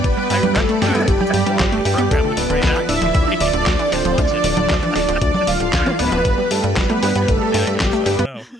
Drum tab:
HH |x-oxxxoxx-oxxxox|x-oxxxoxx-oxxxox|x-oxxxoxx-oxxxox|x-oxxxoxx-oxxxox|
CP |----x-------x---|----x-------x---|----x-------x---|----x-------x---|
SD |----o-o-----o---|----o-------o---|----o-o-----o---|----o-------o---|
CG |---o-----o------|----------------|---o-----o------|----------------|
BD |o---o---o---o---|o---o---o---o---|o---o---o---o---|o---o---o---o---|